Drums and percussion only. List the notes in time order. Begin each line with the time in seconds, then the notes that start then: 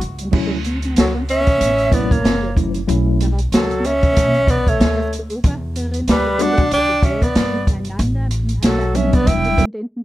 0.01 closed hi-hat
0.19 closed hi-hat
0.33 kick, crash
0.64 closed hi-hat
0.82 closed hi-hat
0.96 snare, closed hi-hat
1.29 closed hi-hat
1.47 kick, closed hi-hat
1.61 closed hi-hat
1.78 closed hi-hat
1.92 kick, closed hi-hat
2.11 kick, closed hi-hat
2.25 snare, closed hi-hat
2.57 kick, closed hi-hat
2.74 closed hi-hat
2.89 closed hi-hat
3.21 closed hi-hat
3.39 closed hi-hat
3.52 snare, closed hi-hat
3.71 closed hi-hat
3.85 closed hi-hat
4.03 kick, closed hi-hat
4.17 kick, closed hi-hat
4.34 closed hi-hat
4.47 kick, closed hi-hat
4.67 kick, closed hi-hat
4.81 snare, closed hi-hat
5.13 closed hi-hat
5.30 closed hi-hat
5.44 kick, closed hi-hat
5.76 closed hi-hat
5.94 closed hi-hat
6.08 snare, closed hi-hat
6.39 closed hi-hat
6.57 kick, closed hi-hat
6.71 closed hi-hat
7.03 kick, closed hi-hat
7.22 kick, closed hi-hat
7.35 snare, closed hi-hat
7.67 kick, closed hi-hat
7.85 closed hi-hat
7.99 closed hi-hat
8.31 closed hi-hat
8.49 closed hi-hat
8.63 snare, closed hi-hat
8.81 closed hi-hat
8.95 closed hi-hat
9.13 kick, closed hi-hat
9.27 kick, closed hi-hat
9.44 closed hi-hat
9.58 kick, closed hi-hat